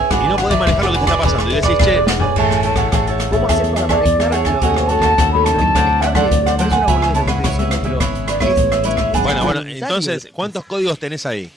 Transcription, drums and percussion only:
0.11 kick, cross-stick, ride
0.38 cross-stick, ride
0.51 kick, ride
0.67 kick, cross-stick, ride
0.82 cross-stick
0.94 ride
1.07 kick, cross-stick, ride
1.23 kick, ride
1.39 cross-stick
1.50 ride
1.63 kick, cross-stick, ride
1.79 kick, cross-stick, ride
2.07 snare
2.19 floor tom
2.36 kick, crash
2.51 cross-stick
2.63 closed hi-hat
2.76 kick, cross-stick, closed hi-hat
2.92 kick, cross-stick, closed hi-hat
3.07 closed hi-hat
3.20 cross-stick, closed hi-hat
3.33 kick, closed hi-hat
3.49 kick, cross-stick, closed hi-hat
3.64 closed hi-hat
3.76 cross-stick, closed hi-hat
3.89 kick, cross-stick, closed hi-hat
4.05 kick, closed hi-hat
4.20 cross-stick, closed hi-hat
4.32 closed hi-hat
4.45 kick, cross-stick, closed hi-hat
4.62 kick, closed hi-hat
4.76 cross-stick
4.89 closed hi-hat
5.02 kick, cross-stick, closed hi-hat
5.18 kick, cross-stick, closed hi-hat
5.46 cross-stick, closed hi-hat
5.59 kick, closed hi-hat
5.75 kick, cross-stick, closed hi-hat
6.02 cross-stick, closed hi-hat
6.15 kick, cross-stick, closed hi-hat
6.31 kick, closed hi-hat
6.47 cross-stick, closed hi-hat
6.59 closed hi-hat
6.71 kick, cross-stick, closed hi-hat
6.88 kick, closed hi-hat
7.02 cross-stick
7.15 closed hi-hat
7.28 kick, cross-stick, closed hi-hat
7.44 kick, cross-stick, closed hi-hat
7.59 closed hi-hat
7.71 cross-stick, closed hi-hat
7.84 kick, closed hi-hat
8.00 kick, cross-stick, closed hi-hat
8.15 closed hi-hat
8.28 cross-stick, closed hi-hat
8.40 kick, cross-stick, closed hi-hat
8.57 kick, closed hi-hat
8.72 cross-stick, closed hi-hat
8.84 closed hi-hat
8.97 kick, cross-stick, closed hi-hat
9.14 kick, closed hi-hat
9.28 cross-stick
9.41 closed hi-hat

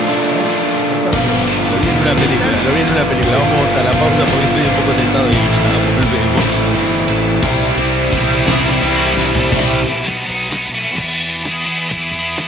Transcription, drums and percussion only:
1.12 kick, crash
1.47 ride
1.83 kick, ride
2.18 snare, ride
2.52 ride
2.88 ride
3.22 kick, ride
3.58 ride
3.93 kick, ride
4.28 snare, ride
4.63 ride
4.98 ride
5.32 kick, ride
5.68 ride
6.03 kick, ride
6.38 snare, ride
6.73 ride
7.08 ride
7.42 kick, ride
7.78 ride
8.13 kick, ride
8.48 snare, ride
8.83 ride
9.17 snare
9.35 floor tom
9.52 kick, crash

